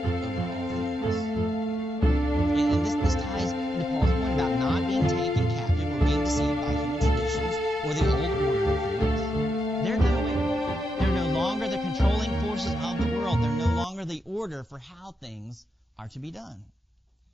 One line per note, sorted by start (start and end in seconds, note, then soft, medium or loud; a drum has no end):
0.00 0.12 F2 medium
0.00 1.01 C4 medium
0.00 1.99 A4 soft
0.00 0.34 A4 soft
0.00 1.99 F5 soft
0.04 1.01 C4 medium
0.37 0.45 F2 soft
0.37 0.45 A4 soft
0.69 0.80 F2 soft
0.69 0.77 A4 soft
1.02 1.12 F2 medium
1.02 2.03 A3 medium
1.02 2.04 A3 soft
1.02 1.33 A4 soft
1.35 1.44 F2 soft
1.35 1.43 A4 soft
2.01 2.11 F2 medium
2.01 3.02 D4 medium
2.01 3.01 D4 medium
2.01 2.33 A4 medium
2.01 5.98 A4 soft
2.01 5.99 F5 medium
2.01 taiko medium
2.34 2.44 F2 soft
2.34 2.42 A4 soft
2.67 2.78 F2 soft
2.67 2.75 A4 soft
3.01 3.11 F2 medium
3.01 3.99 C4 medium
3.01 4.01 C4 medium
3.01 3.33 A4 medium
3.01 taiko medium
3.35 3.44 F2 soft
3.35 3.43 A4 medium
4.00 4.10 F2 medium
4.00 4.99 C4 medium
4.00 5.00 C4 medium
4.00 4.33 A4 medium
4.00 taiko medium
4.36 4.44 F2 soft
4.36 4.44 A4 medium
4.68 4.76 F2 soft
4.68 4.78 A4 soft
5.01 5.11 F2 medium
5.01 5.35 F4 medium
5.01 5.33 A4 medium
5.01 taiko mid medium
5.36 5.44 F2 medium
5.36 5.44 A4 soft
5.36 taiko low-mid medium
5.67 6.97 D4 medium
5.67 6.98 D4 medium
5.67 taiko low medium
6.01 6.10 D2 medium
6.01 6.32 A4 medium
6.01 9.97 A4 medium
6.01 9.97 F5 medium
6.01 taiko medium
6.34 6.44 D2 medium
6.34 6.42 A4 soft
6.68 6.76 D2 medium
6.68 6.76 A4 medium
7.00 7.10 D2 medium
7.00 7.98 A4 medium
7.00 7.33 A4 medium
7.00 8.02 A4 medium
7.00 taiko medium
7.34 7.42 D2 soft
7.34 7.43 A4 medium
7.98 8.09 D2 medium
7.98 8.97 G4 medium
7.98 8.99 G4 medium
7.98 8.31 A4 medium
7.98 taiko medium
8.33 8.42 D2 soft
8.33 8.41 A4 soft
8.67 8.75 D2 soft
8.67 8.75 A4 soft
9.00 9.09 D2 medium
9.00 9.99 A3 medium
9.00 10.01 A3 medium
9.00 9.31 A4 medium
9.00 taiko medium
9.33 9.42 D2 soft
9.33 9.41 A4 soft
9.98 10.07 E2 medium
9.98 10.98 D4 medium
9.98 11.01 D4 medium
9.98 10.31 G4 medium
9.98 11.96 C5 soft
9.98 12.98 G5 medium
9.98 taiko medium
10.33 10.42 E2 soft
10.33 10.41 G4 soft
10.67 10.76 E2 soft
10.67 10.75 G4 soft
10.98 11.08 E2 medium
10.98 11.98 C4 soft
10.98 12.00 C4 medium
10.98 11.30 G4 soft
10.98 taiko medium
11.33 11.42 E2 soft
11.33 11.41 G4 soft
11.98 12.07 D#2 soft
11.98 12.97 A#3 medium
11.98 13.66 A#3 soft
11.98 12.30 A#4 soft
11.98 13.76 C#5 soft
11.98 taiko medium
12.32 12.41 D#2 soft
12.32 12.40 A#4 soft
12.66 12.74 D#2 soft
12.66 12.74 A#4 soft
12.98 13.08 D#2 soft
12.98 13.84 A#3 medium
12.98 13.30 A#4 soft
12.98 13.84 A#4 soft
12.98 taiko high medium
13.32 13.41 D#2 soft
13.32 13.40 A#4 soft
13.32 taiko low-mid medium
13.65 taiko low medium